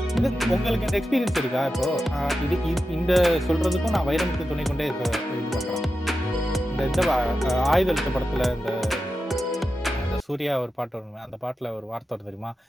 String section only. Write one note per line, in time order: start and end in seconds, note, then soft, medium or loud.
0.00 0.88 G#3 medium
0.00 10.20 B3 medium
0.00 1.65 F#4 medium
0.00 1.65 A#4 medium
0.00 10.20 D#5 medium
0.89 4.66 F#3 medium
1.28 3.55 G#4 medium
1.36 2.77 E4 medium
3.23 5.52 D#4 medium
3.38 9.21 A#4 medium
4.66 8.44 G#3 medium
4.90 9.10 F#4 medium
8.45 10.20 F#3 medium
8.71 10.20 E4 medium
9.27 10.20 G#4 medium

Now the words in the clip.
உங்களுக்கு இந்த எக்ஸ்பீரியன்ஸ் இருக்கா? இப்போ இது இந்த சொல்றதுக்கும் நான் வைரமுத்து துணை கொண்டே இது பண்றேன். இந்த இந்த ஆயுதெழுத்து படத்துல இந்த அந்த சூர்யா ஒரு பாட்டு வரும் அந்த பாட்டுல ஒரு வார்த்தை வரும் தெரியுமா?